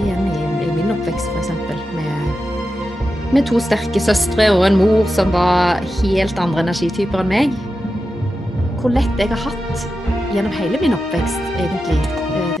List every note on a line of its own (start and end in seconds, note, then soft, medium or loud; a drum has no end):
0.00 2.96 C#2 medium
0.00 2.97 C#2 medium
0.00 5.94 A#3 medium
0.00 1.12 F4 loud
0.00 3.01 F4 medium
0.00 2.96 A#4 medium
0.00 taiko medium
0.04 1.13 F5 medium
1.13 1.50 C5 loud
1.13 1.52 C6 medium
1.13 taiko medium
1.51 2.26 A#4 medium
1.51 2.26 A#5 medium
2.26 2.82 C5 medium
2.26 2.82 C6 medium
2.26 taiko medium
2.81 3.00 A#4 medium
2.81 3.01 A#5 medium
2.99 5.94 D#2 medium
2.99 4.10 A#3 medium
2.99 6.72 G4 medium
2.99 8.71 A#4 medium
2.99 4.10 A#4 medium
2.99 taiko medium
4.12 4.49 F4 medium
4.12 4.50 F5 medium
4.12 taiko medium
4.49 5.61 D#4 medium
4.49 5.61 D#5 medium
5.23 taiko medium
5.61 5.98 C4 medium
5.61 5.99 C5 medium
5.98 8.71 C#2 medium
5.98 8.72 C#2 medium
5.98 8.71 A#3 medium
5.98 8.22 A#3 medium
5.98 8.17 A#4 soft
5.98 taiko medium
6.13 6.20 A#2 soft
6.21 6.27 A#2 soft
6.29 6.35 A#2 soft
6.36 6.42 A#2 soft
6.43 6.49 A#2 soft
6.50 6.57 A#2 soft
6.58 6.65 A#2 soft
6.66 6.72 A#2 soft
6.73 6.80 A#2 soft
6.73 8.76 F4 soft
6.81 6.87 A#2 soft
6.88 6.94 A#2 soft
6.96 7.02 A#2 soft
7.04 7.10 A#2 soft
7.10 7.18 A#2 soft
7.10 taiko medium
7.19 7.26 A#2 soft
7.27 7.33 A#2 soft
7.34 7.41 A#2 soft
7.42 7.48 A#2 soft
7.49 7.55 A#2 soft
7.56 7.63 A#2 soft
7.64 7.71 A#2 medium
7.72 7.78 A#2 medium
7.79 7.86 A#2 medium
7.84 7.93 A#2 medium
7.84 taiko high medium
7.94 8.01 A#2 medium
8.02 8.08 A#2 medium
8.09 8.15 A#2 medium
8.17 8.23 A#2 medium
8.21 8.31 A#2 medium
8.21 taiko low-mid medium
8.32 8.38 A#2 medium
8.39 8.45 A#2 medium
8.46 8.53 A#2 medium
8.55 8.61 A#2 medium
8.55 taiko low medium
8.62 8.68 A#2 medium
8.69 8.76 A#2 medium
8.77 8.84 A#2 medium
8.85 8.92 A#2 medium
8.95 9.03 D#2 medium
8.95 10.03 A#3 medium
8.95 9.30 A#3 medium
8.95 11.89 G4 medium
8.95 10.03 A#4 medium
8.95 12.57 A#4 medium
8.95 12.57 A#5 medium
8.95 taiko loud
8.95 impact medium
9.32 taiko mid soft
9.69 9.78 D#2 soft
9.69 9.78 D#2 medium
9.69 9.77 G3 soft
9.69 taiko mid soft
10.06 10.15 D#2 medium
10.06 10.41 A#3 medium
10.06 10.44 F4 medium
10.06 10.44 F5 medium
10.06 taiko medium
10.42 10.52 D#2 medium
10.42 10.51 A#3 medium
10.42 11.19 D#4 medium
10.42 11.16 D#5 medium
10.42 11.18 D#5 medium
10.80 10.88 D#2 medium
10.80 10.89 D#2 medium
10.80 10.89 G3 medium
11.17 11.25 D#2 medium
11.17 11.26 D#2 medium
11.17 11.52 A#3 medium
11.17 11.74 G4 medium
11.17 11.74 G5 medium
11.17 taiko medium
11.54 11.62 D#2 medium
11.54 11.63 D#2 medium
11.54 11.62 A#3 medium
11.54 taiko mid medium
11.73 11.93 F4 medium
11.73 11.92 F5 medium
11.73 11.93 F5 medium
11.91 11.99 C#2 medium
11.91 12.26 A#3 medium
11.91 12.57 D#4 loud
11.91 12.57 F4 medium
11.91 12.57 D#5 medium
11.91 taiko loud
12.29 taiko mid soft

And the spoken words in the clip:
igjen i, i min oppvekst, f.eks. Med, med to sterke søstre og en mor som var helt andre energityper enn meg. Hvor lett jeg har hatt gjennom hele min oppvekst, egentlig, eh,